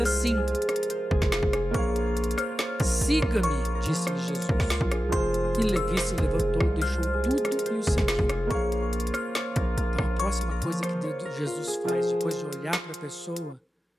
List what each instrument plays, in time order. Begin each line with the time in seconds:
Already playing: 808-style bass C2, woodwind section C3 F3 G#3 F4, grand piano F3 F4 G#4 C5, harp F4 G#4 A#4
0.05 harp C5, synth bell F6, closed hi-hat
0.27 closed hi-hat
0.37 harp G#4
0.48 closed hi-hat
0.55 closed hi-hat
0.62 closed hi-hat
0.69 harp A#4, cross-stick, closed hi-hat
0.76 closed hi-hat
0.83 closed hi-hat
0.90 harp C5, closed hi-hat
1.11 808-style bass F1, harp G#4, kick
1.22 808-style bass F1, kick, snare
1.32 harp F4, snare, closed hi-hat
1.43 808-style bass F1, kick
1.53 harp G#4, cross-stick, closed hi-hat
1.71 808-style bass A#1, woodwind section C#3 A#3, grand piano A#3 A#4, harp C#5, synth bell C#6, kick, closed hi-hat
1.76 grand piano C#5 F5
1.96 closed hi-hat
2.06 harp A#4
2.17 closed hi-hat
2.24 closed hi-hat
2.31 closed hi-hat
2.38 harp C5, synth bell F6, cross-stick, closed hi-hat
2.59 harp C#5, snare, closed hi-hat
2.80 808-style bass A#1, harp A#4, kick, closed hi-hat
3.01 808-style bass A#1, closed hi-hat
3.22 808-style bass A#1, kick, cross-stick
3.43 harp C#5, synth bell C#6, closed hi-hat
3.65 closed hi-hat
3.75 harp A#4
3.86 808-style bass F3, closed hi-hat
3.96 closed hi-hat
4.07 harp C5, cross-stick, closed hi-hat
4.28 harp C#5, closed hi-hat
4.35 closed hi-hat
4.42 closed hi-hat
4.49 808-style bass A#1, harp A#4, kick
4.60 808-style bass C#2, kick, snare
4.70 harp F4, snare, closed hi-hat
4.81 808-style bass A#1, kick
4.91 harp G#4, cross-stick, closed hi-hat
5.02 808-style bass C2
5.09 808-style bass F1, woodwind section C3 F3 G#3, grand piano F3 F4, harp C5, synth bell C6, kick, closed hi-hat
5.14 grand piano G#4 C5
5.34 closed hi-hat
5.44 harp G#4
5.55 closed hi-hat
5.62 closed hi-hat
5.69 closed hi-hat
5.76 harp A#4, synth bell E6, cross-stick, closed hi-hat
5.97 harp C5, snare, closed hi-hat
6.18 808-style bass F1, harp G#4, kick, closed hi-hat
6.39 808-style bass F1, closed hi-hat
6.60 808-style bass C2, kick, cross-stick
6.82 harp C5, synth bell F6, closed hi-hat
7.03 closed hi-hat
7.13 harp G#4
7.24 closed hi-hat
7.31 closed hi-hat
7.38 closed hi-hat
7.45 harp A#4, cross-stick, closed hi-hat
7.52 closed hi-hat
7.59 closed hi-hat
7.66 harp C5, closed hi-hat
7.87 808-style bass F1, harp G#4, kick
7.98 808-style bass F1, kick, snare
8.08 harp F4, snare, closed hi-hat
8.19 808-style bass F1, kick
8.29 harp G#4, cross-stick, closed hi-hat
8.47 808-style bass A#1, woodwind section C#3 A#3 F4, grand piano A#3 A#4, harp C#5, synth bell C#6, kick, closed hi-hat
8.52 grand piano C#5 F5
8.72 closed hi-hat
8.82 harp A#4
8.93 closed hi-hat
9.00 closed hi-hat
9.07 closed hi-hat
9.14 harp C5, synth bell F6, cross-stick, closed hi-hat
9.35 harp C#5, snare, closed hi-hat
9.56 808-style bass A#1, harp A#4, kick, closed hi-hat
9.77 808-style bass A#1, closed hi-hat
9.98 808-style bass A#1, kick, cross-stick
10.19 harp C#5, synth bell C#6, closed hi-hat
10.41 closed hi-hat
10.51 harp A#4
10.62 808-style bass F3, closed hi-hat
10.72 closed hi-hat
10.83 harp C5, cross-stick, closed hi-hat
11.04 harp C#5
11.25 harp A#4
11.46 harp F4
11.67 harp G#4
11.85 grand piano F3 F4, closed hi-hat
11.90 grand piano G#4 C5
12.21 closed hi-hat
12.31 closed hi-hat
12.53 closed hi-hat
12.73 snare, closed hi-hat
12.94 closed hi-hat
13.36 closed hi-hat